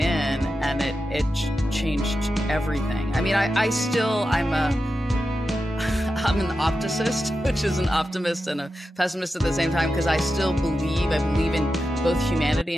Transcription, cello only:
0.04 G#3
0.44 E3
1.99 G#3
2.77 G#3
3.16 A3
3.55 B3
4.33 C#4
4.73 B3
5.51 A3
6.30 A3
7.48 G#3
7.87 F#3
10.21 G#3
10.99 G#3
11.78 B3
12.56 C#4

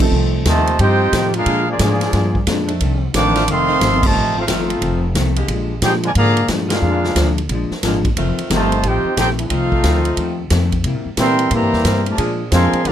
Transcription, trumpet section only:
0.48 F4 C5 D#5 A5
0.82 F4 C5 D#5 G5
1.37 D4 G#4 A#4 F5
1.70 A#3 F4 G#4 D5
1.83 A#3 F4 G#4 D5
3.16 C5 F5 A5 D6
3.51 A4 D#5 F5 C6
4.06 F4 C5 D#5 A5
4.40 D#4 A4 C5 F5
4.51 D#4 A4 C5 F5
5.84 D#4 G#4 C5 G5
6.06 F4 A#4 D5 G#5
6.17 G#4 D5 F5 A#5
6.72 D4 G#4 A#4 F5
8.54 F4 C5 D#5 A5
8.86 F4 C5 D#5 G5
9.19 D#4 A4 C5 G5
9.40 D#4 A4 C5 F5
11.20 A#4 E5 G5 C6
11.54 G4 C5 E5 A#5
12.09 F4 A#4 D5 A5
12.54 A#4 F5 G#5 C6
12.87 G#4 D5 F5 A#5

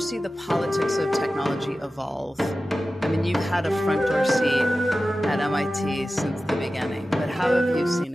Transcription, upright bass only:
Already playing: D2
0.48 G1
1.43 D2
2.38 G1
3.02 G2
3.34 G1
3.97 D2
4.28 G1
4.92 G2
5.23 G1
5.86 D2
6.17 G1
6.79 G2
7.11 G1
7.74 D2

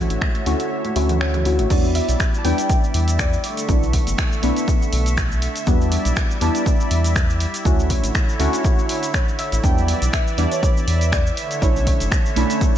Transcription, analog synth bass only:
0.10 A1
0.46 D2
0.96 D2
1.45 D2
1.59 A1
1.70 E2
2.09 B1
2.45 E2
2.94 E2
3.69 B1
4.07 F#1
4.43 B1
4.93 B1
5.67 E2
6.05 B1
6.41 E2
6.91 E2
7.65 D2
8.04 A1
8.40 D2
9.52 A1
9.64 E2
10.02 B1
10.38 E2
10.88 E2
11.62 B1
12.00 F#1
12.36 B1

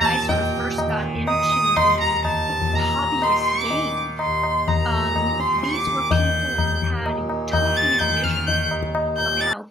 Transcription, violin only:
0.05 A5
0.29 G5
1.28 D#6
1.76 C6
2.00 A#5
2.25 A5
2.75 A#5
3.23 C6
3.48 D6
4.19 C6
4.68 A#5
5.40 C6
5.64 D6
6.11 G6
7.52 G6
7.77 A6
7.99 G6
8.24 F6
8.47 G6
9.17 G6
9.41 A6

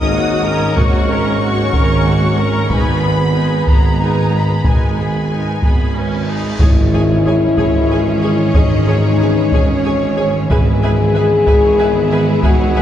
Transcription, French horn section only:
Already playing: D#4
0.76 C#4
2.70 B3
3.68 B3
4.65 G#3
6.60 E4
8.56 D#4
9.53 C#4
10.52 G#4
12.42 F#4

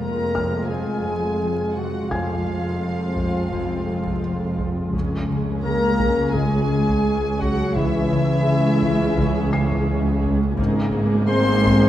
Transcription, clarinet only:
0.00 A#4
0.69 G#4
1.77 F#4
2.11 F4
5.63 A#4
6.33 G#4
7.42 F#4
7.76 E4
11.29 C5

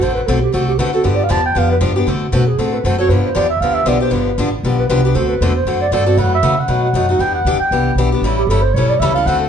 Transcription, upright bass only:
0.01 A1
0.28 B1
0.54 C2
0.78 D2
1.05 G2
1.30 E2
1.56 F2
1.81 G2
2.07 D3
2.33 B2
2.58 A2
2.84 F#2
3.09 G2
3.35 E2
3.60 D2
3.85 B1
4.11 G1
4.38 A1
4.63 B1
4.89 C2
5.15 D2
5.41 E2
5.65 F#2
5.91 G2
6.17 F#2
6.43 C#3
6.68 B2
6.93 F#2
7.19 E2
7.45 D2
7.60 muted upright bass stroke
7.71 C2
7.95 B1
8.21 A1
8.47 G1
8.74 B1
9.00 C#2
9.26 D2

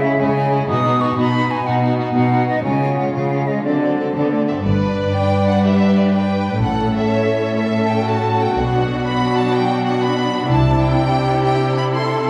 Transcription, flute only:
Already playing: E5
0.20 G#5
0.68 D#6
1.01 C#6
1.19 B5
1.51 G#5
1.66 F#5
2.14 F#5
2.48 D#5
2.63 G#5
2.96 F#5
3.14 F5
3.47 D#5
3.63 D5

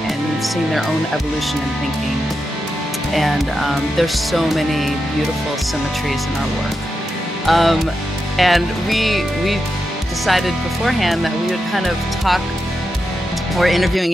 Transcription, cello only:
Already playing: A3
0.09 C4
1.19 B3
1.94 A3
3.04 G3
4.15 A3
4.51 C4
5.62 B3
6.36 A3
7.45 G3
8.56 A3
8.85 C4
8.93 D4
10.03 B3
10.77 A3
11.87 G3
12.80 G3
12.95 F#3
13.33 G3

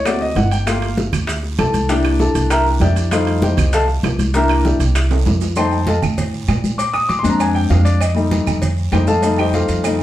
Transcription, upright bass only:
Already playing: D2
0.35 G1
1.13 D2
1.59 C2
2.35 C2
2.81 F2
3.57 C2
4.03 C2
4.80 C2
5.26 F2
6.03 A2
6.48 A#2
7.24 F2
7.70 F2
8.46 F2
8.92 F2
9.68 F2

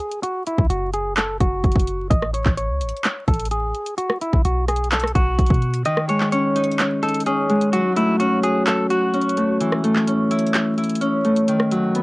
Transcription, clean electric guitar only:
Already playing: G#4
0.23 F#4
0.47 E4
0.70 F#4
0.94 G#4
1.17 A4
1.40 F#4
2.10 D#5
2.34 C#5
2.57 C#5
3.28 A4
3.51 G#4
3.98 F#4
4.22 E4
4.45 F#4
4.69 G#4
4.92 A4
5.15 F#4
5.86 D#5
6.09 C#5
6.32 C#5
7.03 A4
7.26 G#4
7.73 F#4
7.97 E4
8.20 F#4
8.43 G#4
8.67 A4
8.90 F#4

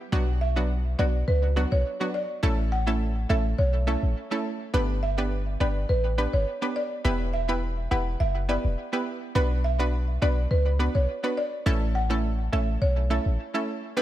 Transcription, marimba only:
0.41 E5
0.99 D5
1.28 B4
1.72 C#5
2.14 D5
2.72 F#5
3.30 E5
3.59 C#5
3.87 E5
5.03 E5
5.60 D5
5.89 B4
6.33 C#5
6.76 D5
7.34 E5
7.91 F#5
8.20 E5
8.49 D5
9.64 E5
10.22 D5
10.51 B4
10.95 C#5
11.37 D5
11.95 F#5
12.53 E5
12.82 C#5
13.11 E5

